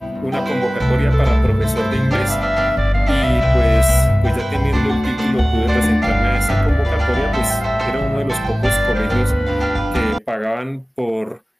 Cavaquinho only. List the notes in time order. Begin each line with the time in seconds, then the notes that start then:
0.32 B4 C5 G5
0.46 E4 B4 C5 G5
0.61 B4 C5 G5
0.80 E4 A4 E5
1.11 E4 A4 C5 E5
1.25 E4 A4 C5 E5
1.62 A4 C5 E5
1.76 E4 A4 C5 E5
1.91 A4 C5 E5
2.11 D4 G4 B4 F5
2.28 G4 B4 F5
2.41 D4 G4 B4 F5
2.56 D4 G4 B4 F5
3.06 D4 G4 B4 F5
3.21 G4 B4 F5
3.41 E4 B4 C5 G5
3.73 E4 B4 C5 G5
3.88 E4 B4 C5 G5
4.25 B4 C5 G5
4.38 E4 B4 C5 G5
4.54 B4 C5 G5
4.73 D4 C5 D5 F#5
4.89 C5 D5 F#5
5.04 D4 C5 D5 F#5
5.18 D4 C5 D5 F#5
5.67 D4 C5 D5 F#5
5.82 C5 D5 F#5
6.02 D4 G4 B4 F5
6.33 D4 G4 B4 F5
6.49 D4 G4 B4 F5
6.85 G4 B4 F5
6.99 D4 G4 B4 F5
7.14 G4 B4 F5
7.33 A4 C5 E5 G5
7.50 C5 E5 G5
7.64 A4 C5 E5 G5
7.79 A4 C5 E5 G5
8.30 A4 C5 E5 G5
8.45 C5 E5 G5
8.63 D4 G4 B4 F5
8.94 D4 G4 B4 F5
9.10 D4 G4 B4 F5
9.46 G4 B4 F5
9.60 D4 G4 B4 F5
9.75 G4 B4 F5
9.94 D4 G4 B4 F5
10.12 G4 B4 F5